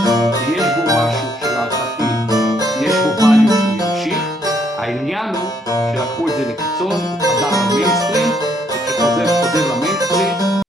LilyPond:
<<
  \new Staff \with { instrumentName = "Harpsichord" } { \time 12/8 \key g \minor \tempo 4. = 68 d''8 ees''8 f''8 g''4 f''8 ees''4 d''8 c''8 bes'8 a'8 | a'4. g'1 r8 | \key c \minor c''16 aes'16 bes'16 aes'16 bes'16 d''16 c''4 ees''16 c''16 d''8 c''16 bes'16 c''8 d''16 c''16 bes'4 | }
  \new Staff \with { instrumentName = "Harpsichord" } { \clef bass \time 12/8 \key g \minor bes,8 c8 d8 bes,8 c8 d8 c8 bes,8 a,8 d8 fis8 a8 | g8 f8 ees8 d4. c8 bes,8 c8 d8 ees8 f8 | \key c \minor ees8 g8 f8 ees8 d8 c8 bes,8 f8 ees8 d8 f8 g8 | }
>>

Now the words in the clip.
יש בו משהו שלהערכתי יש בו value שהוא ימשיך, העניין הוא שלקחו את זה לקיצון, הוא חדר למיינסטרים, וכשחוזר חודר למיינסטרים,